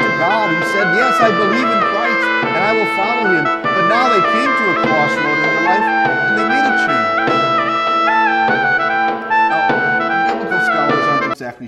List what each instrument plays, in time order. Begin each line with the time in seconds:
Already playing: hurdy-gurdy A2 E3
0.00 shawm C5, frame drum
0.30 shawm B4
0.41 shawm C5, frame drum
0.62 frame drum
0.80 shawm F#5, frame drum
1.02 shawm E5
1.22 shawm D5, frame drum
1.53 shawm C5
1.62 shawm E5, frame drum
1.82 shawm D5, frame drum
2.02 shawm C5, frame drum
2.24 shawm B4
2.42 shawm A4, frame drum
3.03 frame drum
3.24 shawm F#5, frame drum
3.43 shawm E5, frame drum
3.63 hurdy-gurdy A2 E3, shawm D5, frame drum
3.95 shawm C5
4.04 shawm E5, frame drum
4.24 shawm D5, frame drum
4.44 shawm C5, frame drum
4.76 shawm E5
4.84 shawm C5, frame drum
5.16 shawm B4
5.24 shawm C5, frame drum
5.44 frame drum
5.65 shawm A5, frame drum
5.80 shawm A5
5.88 shawm G5
6.05 shawm F#5, frame drum
6.38 shawm E5
6.46 shawm G5, frame drum
6.65 frame drum
6.70 shawm F#5
6.87 shawm E5, frame drum
7.18 shawm G5
7.27 shawm E5, frame drum
7.59 shawm D5
7.64 shawm D5
7.69 shawm E5
7.87 frame drum
8.09 shawm A5
8.28 shawm G5
8.47 hurdy-gurdy A2 E3, shawm F#5, frame drum
8.55 shawm G5
8.64 shawm F#5
8.79 shawm E5
8.88 shawm G5, frame drum
9.08 frame drum
9.29 shawm A5, frame drum
9.50 shawm G5
9.69 shawm F#5, frame drum
10.00 shawm E5
10.09 shawm G5, frame drum
10.29 frame drum
10.49 shawm F#5, frame drum
10.71 shawm E5
10.89 shawm D5, frame drum
11.21 shawm C5
11.29 shawm E5, frame drum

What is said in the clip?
to God, who said, Yes, I believe in Christ and I will follow him. But now they came to a crossroad in their life and they made a change. Now, biblical scholars aren't exactly